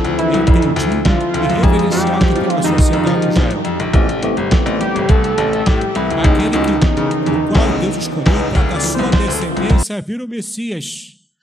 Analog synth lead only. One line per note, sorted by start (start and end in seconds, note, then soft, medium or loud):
0.18 0.72 E4 loud
1.06 1.64 F4 loud
1.63 1.92 G#4 loud
1.92 2.51 G4 loud
2.50 2.64 F4 loud
2.64 3.60 D#4 medium
4.81 5.11 G4 loud
5.09 5.37 A4 loud
5.38 5.68 A4 loud
5.66 5.97 G4 loud
5.96 6.26 E4 loud
6.25 6.53 D#4 medium
6.54 8.23 D#4 medium